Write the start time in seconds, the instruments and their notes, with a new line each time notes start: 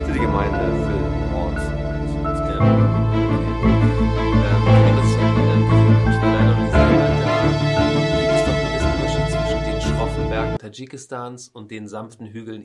Already playing: synth drone A1, double bass section D2, cello section D3, viola section F4, violin section A4 E5
0.18 marimba D3, celesta B4 B5
0.52 marimba D3, french horn section F3 F4
0.88 marimba D3
1.22 marimba D3
1.57 marimba D3
1.91 marimba D3
2.25 marimba D3, celesta E5 E6
2.60 synth drone A1, double bass section A1, timpani A2, cello section A2, marimba A2, french horn section E3 C4, viola section E4, violin section A4 C5
2.78 cello section A2, viola section D4
2.94 double bass section A1, marimba A2, cello section A2, viola section E4
3.12 cello section A2, viola section E4
3.29 double bass section A1, marimba A2, cello section A2, viola section D4
3.47 cello section A2, viola section E4
3.63 double bass section A1, marimba A2, cello section A2, viola section E4
3.81 cello section A2, viola section D4
3.98 double bass section A1, marimba A2, cello section A2, viola section E4
4.15 cello section A2, viola section E4
4.32 double bass section A1, marimba A2, cello section A2, viola section D4
4.50 cello section A2, viola section E4
4.66 double bass section A1, marimba A2, cello section A2, french horn section E3 C4, viola section E4
4.84 cello section A2, viola section D4
5.01 double bass section A1, marimba A2, cello section A2, viola section E4
5.19 cello section A2, viola section E4
5.36 double bass section A1, marimba A2, cello section A2, viola section D4
5.54 cello section A2, viola section E4
5.70 double bass section A1, marimba A2, cello section A2, viola section E4
5.88 cello section A2, viola section D4
6.04 double bass section A1, marimba A2, cello section A2, viola section E4, celesta G5 G6
6.22 cello section A2, viola section E4
6.38 double bass section A1, marimba A2, cello section A2, viola section D4
6.57 cello section A2, viola section E4
6.73 synth drone A1, double bass section D2, marimba D3, cello section D3, french horn section F3 E4, viola section F4, violin section A4 E5
6.91 cello section D3, viola section E4
7.07 double bass section D2, marimba D3, cello section D3, viola section F4
7.25 cello section D3, viola section F4
7.42 double bass section D2, marimba D3, cello section D3, viola section E4
7.59 cello section D3, viola section F4
7.77 double bass section D2, marimba D3, cello section D3, viola section F4
7.94 cello section D3, viola section E4
8.11 double bass section D2, marimba D3, cello section D3, viola section F4
8.28 cello section D3, viola section F4
8.46 double bass section D2, marimba D3, cello section D3, viola section E4
8.63 cello section D3, viola section F4
8.80 double bass section D2, cello section D3, marimba D3, french horn section F3 E4, viola section F4
8.97 cello section D3, viola section E4
9.15 double bass section D2, marimba D3, cello section D3, viola section F4
9.33 cello section D3, viola section F4
9.50 double bass section D2, marimba D3, cello section D3, viola section E4
9.67 cello section D3, viola section F4
9.84 double bass section D2, marimba D3, cello section D3, viola section F4
10.02 cello section D3, viola section E4
10.19 double bass section D2, marimba D3, cello section D3, viola section F4
10.36 cello section D3, viola section F4
10.53 double bass section D2, marimba D3, cello section D3, viola section E4